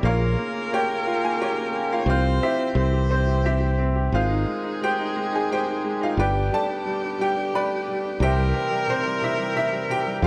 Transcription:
0.03 fingered electric bass A#1, harmonium C#3 A#3 F4, grand piano A#3 F4 A#4 C#5 F5, viola A#4
0.21 grand piano A#3
0.38 grand piano A#3
0.54 grand piano A#3
0.72 grand piano A#3 G4 C#5 G5
0.90 grand piano A#3
1.07 grand piano F4
1.23 grand piano A#3 G#4 G#5
1.41 grand piano A#3 G4 C#5 G5
1.57 grand piano A#3
1.75 grand piano A#3
1.91 grand piano A#3 F4 F5
1.99 viola C#5
2.06 fingered electric bass C2, harmonium F3 C4 G4, grand piano C4 C5 F5, viola C5
2.10 grand piano F4
2.25 grand piano C4
2.41 grand piano C4 E4 G4 C5 E5
2.58 grand piano C4
2.75 fingered electric bass C2, harmonium E3, grand piano C4, viola C5
2.93 grand piano G4
3.10 grand piano C4 C5
3.27 grand piano G4
3.44 grand piano C4 E4 G4 E5
3.60 grand piano G4
3.79 grand piano C4
3.96 grand piano G4
4.12 fingered electric bass G#1, harmonium D#3 G#3, grand piano G#3 F4 G#4 C5 F5, viola G#4
4.29 grand piano D#4
4.46 grand piano G#3
4.63 grand piano D#4
4.81 grand piano G#3 G4 C5 G5
4.99 grand piano D#4
5.16 grand piano G#3
5.32 grand piano D#4 G#4 G#5
5.50 grand piano G#3 G4 C5 G5
5.67 grand piano D#4
5.84 grand piano G#3
6.01 grand piano D#4 F4 F5
6.17 fingered electric bass G1, harmonium D3 B3 G5, grand piano G3 G4 B4 D5 G5, viola G4
6.35 grand piano D4
6.52 grand piano G3 A4 D5 A5
6.69 grand piano D4
6.86 grand piano G3
7.03 grand piano D4
7.19 grand piano G3 G4 G5
7.37 grand piano D4
7.54 grand piano G3 B4 D5 B5
7.71 grand piano D4
7.88 grand piano G3
8.04 grand piano D4
8.20 fingered electric bass C2, grand piano C3 G4 C5 E5 G5, harmonium E3 C4, viola A#4
8.37 grand piano G3
8.54 grand piano C3
8.71 grand piano G3
8.87 grand piano C3 C4 C5
9.05 grand piano G3
9.21 grand piano C3 E4 E5
9.38 grand piano G3
9.55 grand piano C3 E4 E5
9.73 grand piano G3
9.89 grand piano C3 G4 G5
10.06 grand piano G3
10.22 fingered electric bass F2, harmonium C4 F4, grand piano F4, viola G#4

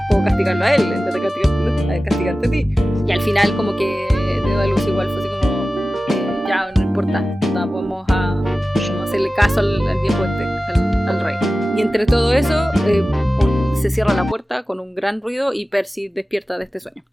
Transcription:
Already playing: fingered electric bass G1
0.00 harmonica G5
0.11 fingered electric bass G2, tine electric piano A#3 D4 F4 C5, kick, closed hi-hat
0.29 harmonica F5, kick, closed hi-hat
0.45 closed hi-hat
0.63 snare, closed hi-hat
0.77 clean electric guitar G2 F3 A#3 D4, tine electric piano A#3 D4 F4 A4, snare, closed hi-hat
0.96 closed hi-hat
1.11 harmonica D5, closed hi-hat
1.29 closed hi-hat
1.44 fingered electric bass D2, tine electric piano A#3 D4 F4 A4, kick, closed hi-hat
1.77 clean electric guitar F3 A#3 D4, closed hi-hat
2.10 clean electric guitar G2 F3 A#3 D4, tine electric piano A#3 D4 F4 A4, snare, closed hi-hat
2.44 fingered electric bass A1, closed hi-hat
2.62 fingered electric bass G1
2.77 fingered electric bass G1, clean electric guitar G2 F3 A#3 D4, tine electric piano A#3 D4 F4 A4, kick, closed hi-hat
3.13 harmonica D5
3.29 snare
3.43 clean electric guitar G2 F3 A#3 D4, tine electric piano A#3 D4 F4 A4, snare, closed hi-hat
3.80 harmonica C5
4.10 fingered electric bass G1, tine electric piano A#3 D4 F4 A4, harmonica D5, kick, closed hi-hat
4.43 fingered electric bass G1, clean electric guitar F3 A#3 D4, harmonica C5
4.76 clean electric guitar G2 F3 A#3 D4, tine electric piano A#3 D4 F4 A4, harmonica D5, snare, closed hi-hat
5.42 fingered electric bass C2, clean electric guitar C3 G3 A#3 D#4, tine electric piano A#3 D4 D#4 G4, kick, closed hi-hat
5.76 upright piano G4
5.94 upright piano A#4, snare
6.08 clean electric guitar C3 G3 A#3 D#4, tine electric piano A#3 D4 D#4 G4, upright piano C5, snare, closed hi-hat
6.28 upright piano F5
6.45 upright piano G5
6.75 fingered electric bass G2, tine electric piano A#3 D4 D#4 F4, kick, closed hi-hat
7.08 clean electric guitar G3 A#3 D#4
7.42 clean electric guitar C3 G3 A#3 D#4, tine electric piano A#3 D4 D#4 G4, snare, closed hi-hat
8.08 fingered electric bass G1, clean electric guitar G2 F3 A#3 D4, tine electric piano A#3 D4 F4 A4, kick, closed hi-hat
8.45 harmonica F#4 A#4 D5
8.61 snare
8.75 clean electric guitar G2 F3 A#3 D4, tine electric piano A#3 D4 F4 C5, snare, closed hi-hat
9.13 harmonica C5
9.42 fingered electric bass G1, tine electric piano A#3 D4 F4 A4, kick, closed hi-hat
9.47 harmonica D5
9.76 fingered electric bass G1, harmonica C5
10.08 clean electric guitar G2 F3 A#3 D4, tine electric piano A#3 D4 F4 A#4, snare, closed hi-hat
10.13 harmonica C5 D5 F5
10.75 fingered electric bass G2, tine electric piano A#3 D4 F4 A4, kick, closed hi-hat
10.93 kick
11.10 upright piano C5
11.41 clean electric guitar G2 F3 A#3 D4, tine electric piano A#3 D4 F4 G4, upright piano A#3 G4, snare, closed hi-hat
11.61 snare
12.07 fingered electric bass D2, tine electric piano A#3 D4 F4 G4, kick, closed hi-hat
12.41 clean electric guitar F3 A#3 D4, harmonica C5 D5 F5, snare
12.73 clean electric guitar G2 F3 A#3 D4, fingered electric bass G2, tine electric piano A#3 D4 F4 A4, snare, closed hi-hat
12.78 harmonica F#4 A#4 D5
12.92 fingered electric bass F2
13.08 fingered electric bass D2
13.12 harmonica D#4 G4 C5
13.25 fingered electric bass C2
13.40 fingered electric bass C2, clean electric guitar C3 G3 A#3 D#4, tine electric piano A#3 D4 D#4 G4, kick, closed hi-hat
13.47 harmonica C5
13.93 snare
14.07 clean electric guitar C3 G3 A#3 D#4, tine electric piano A#3 D4 D#4 A#4, harmonica C5 D#5 G5, snare, closed hi-hat
14.26 snare

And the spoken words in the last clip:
Puedo castigarlo a él en vez de castigarte, castigarte a ti. Y al final como que de luz igual fue así como, eh, ya no importa, vamos a, vamos a hacerle caso al, viejo este, al, al rey. Y entre todo eso, eh, se cierra la puerta con un gran ruido y Percy despierta de este sueño.